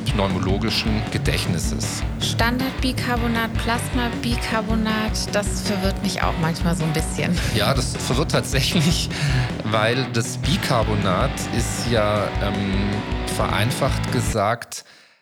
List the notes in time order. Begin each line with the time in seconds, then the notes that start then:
0.09 D1 D2 A2 D3, kick, open hi-hat
0.29 D1 D2 A2, snare
0.49 D1 D2 A2, kick, open hi-hat
0.68 E1 D2 A2 D3, snare
0.87 F#1 F#2 C#3 F#3, kick, open hi-hat
1.06 E1 F#2 C#3, snare
1.25 D1 D2 A2 D3, kick, open hi-hat
1.45 D2 A2, snare
1.64 D1 D2 A2, kick, open hi-hat
1.83 D1 D2 A2 D3, snare
2.02 D1 D2 A2, kick, open hi-hat
2.21 D1 D2 A2, snare
2.41 D1 D2 A2, kick, open hi-hat
2.59 B1 D2 A2 D3, snare
2.79 D1 D2 A2, kick, open hi-hat
2.98 D2 A2, snare
3.16 D1 D2 A2 D3, kick, open hi-hat
3.35 F#1 D2 A2, snare
3.55 G1 G2 D3 G3, kick, open hi-hat
3.74 G1 G2 D3 G3, snare
3.93 F#1 F#2 C#3 F#3, kick, open hi-hat
4.12 E1 F#2 C#3, snare
4.32 B1 B2 F#3 B3, kick, crash
4.51 B2 F#3, snare
4.70 B1 B2 F#3, kick, open hi-hat
4.88 B1 B2 F#3 B3, snare
5.08 B1 B2 F#3, kick, open hi-hat
5.27 B1 B2 F#3, snare
5.46 B1 B2 F#3, kick, open hi-hat
5.65 A1 B2 F#3 B3, snare
5.84 B1 B2 F#3, kick, open hi-hat
6.03 B2 F#3, snare
6.23 B1 B2 F#3 B3, kick, open hi-hat
6.41 B1 B2 F#3, snare
6.61 B1 B2 F#3, kick, open hi-hat
6.80 B1 B2 F#3 B3, snare
6.99 B1 B2 F#3, kick, open hi-hat
7.18 A1 B2 F#3, snare
7.36 E1 E2 B2 E3, kick, open hi-hat
7.56 E2 B2, snare
7.75 E1 E2 B2, kick, open hi-hat
7.94 E1 E2 B2 E3, snare
8.14 E1 E2 B2, kick, open hi-hat
8.33 E1 E2 B2, snare
8.52 E1 E2 B2, kick, open hi-hat
8.71 D1 E2 B2 E3, snare
8.91 E1 E2 B2, kick, open hi-hat
9.10 E2 B2, snare
9.29 E1 E2 B2 E3, kick, open hi-hat
9.48 E1 E2 B2, snare
9.67 E2 B2
9.87 E2 B2 E3
10.06 E2 B2
10.25 E2 B2
10.43 A1 A2 E3 A3 C#4 E4 A4, kick, crash
10.63 A1, snare
10.82 A1, kick, crash
11.02 snare
11.19 G1 G2 D3 G3 B3 D4 G4, kick, crash
11.39 G1, snare
11.59 A1, kick, crash
11.78 snare
11.88 kick
11.96 B1 B2 F#3 B3 D4 F#4 B4, kick, crash
12.16 snare
12.35 B1, kick, crash
12.54 B1, snare
12.73 B1 B2 F#3 B3 D4 F#4 B4, kick, crash
12.91 B1 B2 F#3 B3, snare
13.10 B1 B2 F#3 B3, kick, crash
13.31 G#1, snare
13.41 kick
13.49 A1 A2 E3 A3 C#4 E4 A4, kick, crash
13.69 A1, snare
13.89 A1, kick, crash
14.08 snare
14.26 G1 G2 D3 G3 B3 D4 G4, kick, crash